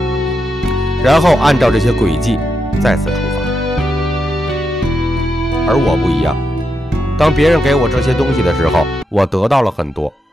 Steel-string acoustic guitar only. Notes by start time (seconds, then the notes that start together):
Already playing: F#3 C4 F#4 A4
0.28 F#4
0.63 F#3
0.98 D4
1.33 A3
1.68 D4
2.04 F#4
2.38 D4
2.73 G3
3.08 D4
3.44 B3
3.78 D4
4.47 D4
4.82 E3
5.17 E4
5.52 B3
5.87 E4
6.22 G4
6.57 E4
6.92 F#3
7.26 F#4
7.62 C4
7.97 F#4
8.32 A4
8.67 F#4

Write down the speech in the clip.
然后按照这些轨迹。”再次出发，而我不一样。当别人给我这些东西的时候，我得到了很多，